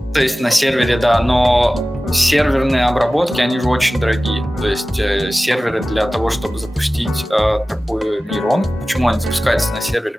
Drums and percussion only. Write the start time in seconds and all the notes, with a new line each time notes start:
0.20 closed hi-hat, high conga, cabasa
0.38 closed hi-hat, cabasa
0.51 cross-stick, closed hi-hat, cabasa
0.69 high conga
0.82 kick, low conga, cabasa
1.01 closed hi-hat, cabasa
1.14 kick, closed hi-hat, cabasa
1.32 low conga
1.45 kick, cross-stick, closed hi-hat, cabasa
1.63 closed hi-hat, cabasa
1.76 closed hi-hat, cabasa
1.94 low conga
2.08 high conga, cabasa
2.25 closed hi-hat, cabasa
2.38 kick, closed hi-hat, cabasa
2.69 kick, closed hi-hat, high conga, cabasa
2.88 closed hi-hat, cabasa
3.01 cross-stick, closed hi-hat, cabasa
3.18 high conga
3.33 low conga, cabasa
3.50 closed hi-hat, cabasa
3.63 closed hi-hat, cabasa
3.81 low conga
3.95 cross-stick, closed hi-hat, cabasa
4.13 closed hi-hat, cabasa
4.26 closed hi-hat, cabasa
4.44 kick, low conga
4.57 high conga, cabasa
4.75 closed hi-hat, cabasa
4.88 kick, closed hi-hat, cabasa
5.20 closed hi-hat, high conga, cabasa
5.38 closed hi-hat, cabasa
5.51 cross-stick, closed hi-hat, cabasa
5.70 high conga
5.82 kick, low conga, cabasa
6.00 closed hi-hat, cabasa
6.13 kick, closed hi-hat, cabasa
6.33 low conga
6.45 kick, cross-stick, closed hi-hat, cabasa
6.63 closed hi-hat, cabasa
6.76 closed hi-hat, cabasa
6.95 low conga
7.08 high conga, cabasa
7.25 closed hi-hat, cabasa
7.38 kick, closed hi-hat, cabasa
7.70 kick, closed hi-hat, high conga, cabasa
7.88 closed hi-hat, cabasa
8.01 cross-stick, closed hi-hat, cabasa
8.20 high conga
8.33 low conga, cabasa
8.51 closed hi-hat, cabasa
8.64 closed hi-hat, cabasa
8.81 low conga
8.95 cross-stick, closed hi-hat, cabasa
9.13 closed hi-hat, cabasa
9.26 closed hi-hat, cabasa
9.44 kick, low conga
9.57 high conga, cabasa
9.76 closed hi-hat, cabasa
9.88 kick, closed hi-hat, cabasa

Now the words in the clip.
То есть на сервере, да, но серверные обработки, они же очень дорогие. То есть э, серверы для того, чтобы запустить э, такую нейронку, почему они запускаются на сервере?